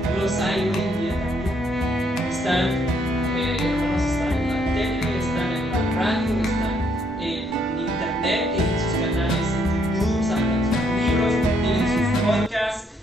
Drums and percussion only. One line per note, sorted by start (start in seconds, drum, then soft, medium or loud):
0.03 kick loud
0.03 shaker medium
0.21 shaker soft
0.39 shaker soft
0.57 shaker soft
0.74 finger snap medium
0.74 shaker medium
0.93 shaker soft
1.10 kick medium
1.10 shaker soft
1.29 shaker soft
1.46 kick medium
1.46 shaker medium
1.65 shaker soft
1.81 kick medium
1.81 shaker soft
1.99 shaker soft
2.17 finger snap loud
2.17 shaker medium
2.35 shaker soft
2.70 shaker medium
2.88 kick loud
2.88 shaker medium
3.06 shaker soft
3.24 shaker soft
3.42 shaker soft
3.59 finger snap medium
3.59 shaker medium
3.78 shaker soft
3.95 kick medium
4.13 shaker soft
4.31 kick medium
4.31 shaker medium
4.50 shaker soft
4.66 kick medium
4.85 shaker soft
5.02 finger snap loud
5.02 shaker medium
5.20 shaker soft
5.38 shaker soft
5.56 shaker medium
5.73 kick loud
5.73 shaker medium
5.91 finger snap soft
5.91 shaker soft
6.27 shaker soft
6.44 finger snap medium
6.44 shaker medium
6.63 shaker soft
6.80 kick medium
6.98 shaker soft
8.58 kick loud
8.58 crash loud
8.94 shaker soft
9.12 shaker soft
9.29 snare loud
9.29 shaker medium
9.65 kick loud
9.65 shaker medium
9.83 shaker medium
10.00 kick loud
10.00 shaker medium
10.36 shaker medium
10.71 snare loud
10.71 shaker medium
11.08 kick medium
11.08 shaker soft
11.43 kick loud
11.43 shaker medium
11.78 shaker soft
11.97 shaker soft
12.14 snare loud
12.14 shaker medium